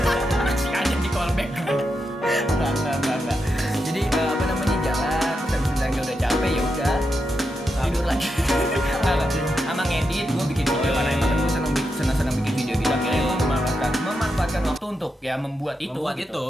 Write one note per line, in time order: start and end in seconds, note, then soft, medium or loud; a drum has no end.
0.00 0.16 F#1 loud
0.00 2.45 C#3 medium
0.00 2.45 G#3 medium
0.00 2.45 A#3 medium
0.00 0.04 C#4 medium
0.00 0.23 C#4 medium
0.00 0.04 F4 medium
0.00 2.45 F4 medium
0.00 0.05 G#4 medium
0.00 0.05 A#4 medium
0.00 kick medium
0.00 open hi-hat medium
0.00 shaker medium
0.04 0.23 F4 medium
0.04 0.23 G#4 medium
0.04 0.23 A#4 loud
0.20 0.28 F1 medium
0.20 closed hi-hat medium
0.20 shaker soft
0.30 0.64 A#1 loud
0.30 0.39 B3 medium
0.30 1.01 F4 medium
0.30 1.01 G#4 medium
0.30 1.01 A#4 medium
0.30 kick loud
0.30 closed hi-hat medium
0.30 tambourine medium
0.30 shaker medium
0.38 1.04 C#4 medium
0.47 closed hi-hat medium
0.47 shaker medium
0.58 closed hi-hat medium
0.58 tambourine medium
0.58 shaker soft
0.74 closed hi-hat medium
0.74 shaker medium
0.85 1.06 C#2 loud
0.85 snare loud
0.85 clap loud
0.85 closed hi-hat medium
0.85 tambourine loud
0.85 shaker medium
1.02 closed hi-hat medium
1.02 shaker soft
1.12 kick medium
1.12 open hi-hat medium
1.12 tambourine medium
1.29 1.37 A#1 medium
1.29 kick loud
1.29 closed hi-hat medium
1.29 shaker soft
1.67 2.02 C#4 medium
1.67 2.02 F4 medium
1.67 2.02 G#4 medium
1.67 2.02 C#5 loud
2.22 2.41 C#4 medium
2.22 2.41 F4 medium
2.22 2.41 G#4 medium
2.22 2.41 A#4 loud
2.49 2.82 G#1 loud
2.49 6.81 D#3 medium
2.49 6.81 G#3 medium
2.49 3.18 B3 medium
2.49 6.81 B3 medium
2.49 3.19 D#4 medium
2.49 6.81 F#4 medium
2.49 3.19 F#4 medium
2.49 3.19 A#4 medium
2.49 kick loud
2.49 closed hi-hat medium
2.49 tambourine medium
2.49 shaker medium
2.65 closed hi-hat medium
2.65 shaker medium
2.76 closed hi-hat medium
2.76 tambourine medium
2.76 shaker medium
2.92 3.01 F#1 medium
2.92 closed hi-hat medium
2.92 shaker medium
3.03 snare loud
3.03 clap medium
3.03 closed hi-hat medium
3.03 tambourine loud
3.03 shaker medium
3.20 closed hi-hat medium
3.20 shaker soft
3.31 3.51 G#1 medium
3.31 kick medium
3.31 open hi-hat medium
3.31 tambourine medium
3.47 kick loud
3.47 closed hi-hat medium
3.47 shaker soft
3.58 3.79 G#1 loud
3.58 closed hi-hat medium
3.58 tambourine medium
3.58 shaker medium
3.74 snare medium
3.74 closed hi-hat medium
3.74 shaker medium
3.85 closed hi-hat medium
3.85 tambourine medium
4.02 4.10 B1 loud
4.02 kick medium
4.02 closed hi-hat medium
4.02 shaker soft
4.12 4.25 G#1 medium
4.12 4.47 B3 loud
4.12 4.47 D#4 medium
4.12 4.48 F#4 medium
4.12 4.48 A#4 loud
4.12 snare loud
4.12 clap loud
4.12 closed hi-hat medium
4.12 tambourine loud
4.12 shaker medium
4.29 closed hi-hat soft
4.29 shaker medium
4.40 4.52 D#2 loud
4.40 kick medium
4.40 open hi-hat medium
4.56 closed hi-hat medium
4.56 shaker medium
4.67 5.00 G#1 loud
4.67 5.36 B3 medium
4.67 5.37 D#4 medium
4.67 5.37 F#4 medium
4.67 5.37 A#4 medium
4.67 kick loud
4.67 closed hi-hat medium
4.67 tambourine medium
4.67 shaker medium
4.84 closed hi-hat medium
4.84 shaker medium
4.94 closed hi-hat medium
4.94 tambourine medium
4.94 shaker soft
5.11 5.19 F#1 medium
5.11 closed hi-hat medium
5.11 shaker medium
5.21 snare loud
5.21 clap medium
5.21 closed hi-hat medium
5.21 tambourine loud
5.21 shaker medium
5.38 closed hi-hat medium
5.38 shaker soft
5.49 5.69 G#1 medium
5.49 kick medium
5.49 open hi-hat medium
5.49 tambourine medium
5.65 kick loud
5.65 closed hi-hat medium
5.65 shaker soft
5.76 5.97 G#1 loud
5.76 closed hi-hat medium
5.76 tambourine medium
5.76 shaker medium
5.92 snare medium
5.92 closed hi-hat soft
5.92 shaker medium
6.03 closed hi-hat medium
6.03 tambourine medium
6.20 6.28 B1 medium
6.20 kick medium
6.20 closed hi-hat medium
6.20 shaker medium
6.30 6.43 G#1 medium
6.30 6.66 B3 medium
6.30 6.66 D#4 medium
6.30 6.66 F#4 medium
6.30 6.66 A#4 loud
6.30 snare loud
6.30 clap loud
6.30 closed hi-hat medium
6.30 tambourine loud
6.30 shaker medium
6.47 kick medium
6.47 closed hi-hat soft
6.47 shaker soft
6.58 6.70 F1 loud
6.58 open hi-hat medium
6.74 closed hi-hat medium
6.74 shaker soft
6.85 7.18 A#1 loud
6.85 11.18 C#3 medium
6.85 14.78 G#3 medium
6.85 11.18 A#3 medium
6.85 7.55 C#4 medium
6.85 11.18 F4 medium
6.85 7.55 F4 medium
6.85 7.55 G#4 medium
6.85 7.56 A#4 loud
6.85 kick loud
6.85 closed hi-hat medium
6.85 tambourine medium
6.85 shaker medium
7.01 closed hi-hat medium
7.01 shaker medium
7.12 closed hi-hat medium
7.12 tambourine medium
7.12 shaker soft
7.29 7.37 G#1 loud
7.29 closed hi-hat medium
7.29 shaker soft
7.39 snare loud
7.39 clap medium
7.39 closed hi-hat medium
7.39 tambourine loud
7.39 shaker medium
7.56 closed hi-hat medium
7.56 shaker soft
7.67 7.88 A#1 loud
7.67 kick medium
7.67 open hi-hat medium
7.67 tambourine medium
7.83 kick loud
7.83 closed hi-hat medium
7.83 shaker soft
7.94 8.15 A#1 loud
7.94 closed hi-hat medium
7.94 tambourine medium
7.94 shaker medium
8.11 snare medium
8.11 closed hi-hat medium
8.11 shaker medium
8.21 closed hi-hat medium
8.21 tambourine medium
8.38 8.46 C#2 medium
8.38 kick medium
8.38 closed hi-hat medium
8.38 shaker soft
8.49 8.61 A#1 loud
8.49 8.84 C#4 loud
8.49 8.84 F4 medium
8.49 8.84 G#4 medium
8.49 8.84 A#4 loud
8.49 snare loud
8.49 clap loud
8.49 closed hi-hat medium
8.49 tambourine loud
8.49 shaker medium
8.65 closed hi-hat soft
8.65 shaker soft
8.76 8.89 F1 medium
8.76 kick medium
8.76 open hi-hat medium
8.93 closed hi-hat medium
8.93 shaker medium
9.03 9.36 A#1 loud
9.03 9.73 C#4 medium
9.03 9.73 F4 medium
9.03 9.73 G#4 medium
9.03 9.73 A#4 medium
9.03 kick loud
9.03 closed hi-hat medium
9.03 tambourine medium
9.03 shaker medium
9.20 closed hi-hat medium
9.20 shaker medium
9.30 closed hi-hat medium
9.30 tambourine medium
9.30 shaker soft
9.47 9.55 G#1 medium
9.47 closed hi-hat medium
9.47 shaker medium
9.57 snare loud
9.57 clap loud
9.57 closed hi-hat medium
9.57 tambourine loud
9.57 shaker medium
9.74 closed hi-hat medium
9.74 shaker soft
9.85 10.06 A#1 medium
9.85 kick medium
9.85 open hi-hat medium
9.85 tambourine medium
9.85 shaker soft
10.02 kick loud
10.02 closed hi-hat medium
10.02 shaker medium
10.12 closed hi-hat medium
10.12 tambourine medium
10.12 shaker medium
10.28 10.37 A#1 loud
10.28 snare medium
10.28 closed hi-hat medium
10.28 shaker medium
10.39 10.52 C#2 loud
10.39 closed hi-hat medium
10.39 tambourine medium
10.39 shaker soft
10.56 10.64 A#1 medium
10.56 kick medium
10.56 closed hi-hat medium
10.56 shaker medium
10.67 11.02 C#4 loud
10.67 11.02 F4 medium
10.67 11.02 G#4 medium
10.67 11.02 A#4 loud
10.67 snare loud
10.67 clap loud
10.67 closed hi-hat medium
10.67 tambourine loud
10.67 shaker medium
10.83 10.92 B1 medium
10.83 kick medium
10.83 closed hi-hat soft
10.83 shaker soft
10.94 11.07 C#2 medium
10.94 open hi-hat medium
10.94 shaker medium
11.11 11.19 D#2 medium
11.11 closed hi-hat medium
11.11 shaker medium
11.21 11.55 G#1 loud
11.21 14.78 D#3 medium
11.21 11.91 B3 medium
11.21 14.78 B3 medium
11.21 11.91 D#4 medium
11.21 14.78 F#4 medium
11.21 11.91 F#4 medium
11.21 11.92 A#4 medium
11.21 kick loud
11.21 closed hi-hat medium
11.21 tambourine medium
11.21 shaker medium
11.38 closed hi-hat medium
11.38 shaker medium
11.49 closed hi-hat medium
11.49 tambourine medium
11.49 shaker soft
11.65 11.74 F#1 medium
11.65 closed hi-hat medium
11.65 shaker soft
11.76 snare loud
11.76 clap medium
11.76 closed hi-hat medium
11.76 tambourine loud
11.76 shaker medium
11.93 closed hi-hat medium
11.93 shaker soft
12.03 12.24 G#1 medium
12.03 kick medium
12.03 open hi-hat medium
12.03 tambourine medium
12.20 kick loud
12.20 closed hi-hat medium
12.20 shaker medium
12.31 12.51 G#1 loud
12.31 closed hi-hat medium
12.31 tambourine medium
12.31 shaker medium
12.47 snare medium
12.47 closed hi-hat medium
12.47 shaker medium
12.58 closed hi-hat medium
12.58 tambourine medium
12.74 12.83 B1 medium
12.74 kick medium
12.74 closed hi-hat soft
12.74 shaker medium
12.85 12.98 G#1 medium
12.85 13.20 B3 loud
12.85 13.20 D#4 medium
12.85 13.20 F#4 medium
12.85 13.21 A#4 loud
12.85 snare loud
12.85 clap medium
12.85 closed hi-hat medium
12.85 tambourine loud
12.85 shaker medium
13.01 closed hi-hat soft
13.01 shaker soft
13.13 13.25 D#2 loud
13.13 kick medium
13.13 open hi-hat medium
13.29 closed hi-hat medium
13.29 shaker medium
13.39 13.73 G#1 loud
13.39 14.09 B3 medium
13.39 14.09 D#4 medium
13.39 14.10 F#4 medium
13.39 14.10 G#4 medium
13.39 kick loud
13.39 closed hi-hat medium
13.39 tambourine medium
13.39 shaker medium
13.56 closed hi-hat medium
13.56 shaker soft
13.67 closed hi-hat medium
13.67 tambourine medium
13.67 shaker soft
13.84 13.92 F#1 loud
13.84 closed hi-hat medium
13.84 shaker medium
13.94 snare loud
13.94 clap medium
13.94 closed hi-hat medium
13.94 tambourine loud
13.94 shaker medium
14.11 closed hi-hat medium
14.11 shaker soft
14.21 14.42 G#1 medium
14.21 kick medium
14.21 open hi-hat medium
14.21 tambourine medium
14.38 kick loud
14.38 closed hi-hat medium
14.38 shaker soft
14.49 14.70 G#1 loud
14.49 closed hi-hat medium
14.49 tambourine medium
14.49 shaker medium
14.65 snare medium
14.65 closed hi-hat medium
14.65 shaker medium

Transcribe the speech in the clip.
masih aja di callback enggak enggak enggak enggak jadi eh, apa namanya jalan terus habis misalnya udah capek ya udah tidur lagi enggak. Anjing. sama ngedit gue bikin Oh, video karena iya, emang kan iya. gue senang senang senang bikin video gitu akhirnya Iya, gue iya. memanfaatkan memanfaatkan waktu untuk ya membuat itu Membuat gitu.